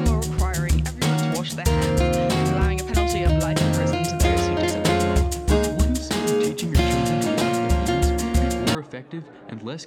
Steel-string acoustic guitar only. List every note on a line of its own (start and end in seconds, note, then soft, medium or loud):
0.06 0.21 D#3 soft
0.06 0.24 A#3 medium
0.22 0.48 D#3 soft
0.22 0.49 A#3 soft
0.54 0.68 D#3 soft
0.54 0.72 A#3 soft
0.69 0.95 D#3 medium
0.69 0.97 A#3 medium
1.01 1.31 D#3 medium
1.01 1.34 A#3 medium
1.01 1.34 C#4 medium
1.01 1.35 F#4 medium
1.32 1.47 D#3 medium
1.32 1.51 A#3 medium
1.48 1.65 D#3 soft
1.48 1.66 A#3 soft
1.66 2.29 F2 medium
1.66 2.30 C3 medium
1.66 2.30 D#3 medium
1.66 2.30 A#3 medium
1.66 2.32 C4 medium
1.66 2.34 F4 medium
2.30 2.60 F2 medium
2.30 2.62 C3 medium
2.30 2.62 D#3 medium
2.30 2.62 A#3 medium
2.30 2.63 C4 medium
2.61 2.87 F2 soft
2.61 2.88 C3 medium
2.61 2.89 D#3 medium
3.10 3.24 F2 soft
3.10 3.26 C3 soft
3.10 3.27 D#3 soft
3.25 3.41 F2 medium
3.25 3.42 C3 medium
3.25 3.43 D#3 medium
3.42 3.57 F2 soft
3.42 3.58 C3 soft
3.42 3.59 D#3 soft
3.59 3.89 F2 medium
3.59 3.90 C3 medium
3.59 3.90 D#3 medium
3.59 3.90 A#3 medium
3.59 3.91 C4 medium
3.59 3.91 F4 medium
3.90 4.04 F2 medium
3.90 4.06 C3 medium
3.90 4.07 D#3 medium
4.05 4.20 F2 soft
4.05 4.22 C3 soft
4.05 4.22 D#3 medium
4.21 4.83 F2 medium
4.21 4.85 F3 medium
4.21 4.85 G#3 medium
4.21 4.85 C#4 medium
4.21 4.86 F4 medium
4.85 5.15 F2 medium
4.85 5.17 F3 medium
4.85 5.17 G#3 medium
4.85 5.17 C#4 medium
4.85 5.17 F4 medium
5.17 5.32 F2 medium
5.17 5.33 C3 medium
5.17 5.34 F3 medium
5.33 5.49 F2 soft
5.33 5.49 C3 soft
5.33 5.49 F3 soft
5.49 5.63 G#3 medium
5.49 5.65 A#3 medium
5.49 5.65 D#4 medium
5.49 5.66 G#4 medium
5.64 5.79 G#3 soft
5.64 5.82 A#3 soft
5.80 6.06 G#3 soft
5.80 6.07 A#3 medium
6.12 6.42 G#3 medium
6.12 6.44 A#3 medium
6.12 6.45 D#4 medium
6.12 6.45 G#4 medium
6.44 6.58 G#3 medium
6.44 6.61 A#3 medium
6.59 6.76 G#3 soft
6.59 6.76 A#3 medium
6.75 7.23 A#2 medium
6.75 7.24 F3 medium
6.75 7.24 A#3 medium
6.75 7.24 C#4 medium
6.75 7.22 F4 medium
7.24 7.39 A#3 soft
7.24 7.39 C#4 soft
7.24 7.39 F4 medium
7.39 7.71 A#2 medium
7.39 7.70 F3 medium
7.39 7.71 A#3 medium
7.39 7.72 C#4 medium
7.39 7.72 F4 medium
7.71 8.19 F3 soft
7.71 8.19 A#3 medium
7.71 8.19 C#4 medium
7.71 8.17 F4 medium
8.19 8.34 A#3 soft
8.19 8.35 C#4 soft
8.19 8.35 F4 soft
8.34 8.66 F3 soft
8.34 8.67 A#3 medium
8.34 8.67 C#4 medium
8.34 8.68 F4 medium
8.67 8.75 A#2 medium
8.67 8.75 F3 medium
8.67 8.75 A#3 medium
8.67 8.75 C#4 medium
8.67 8.75 F4 medium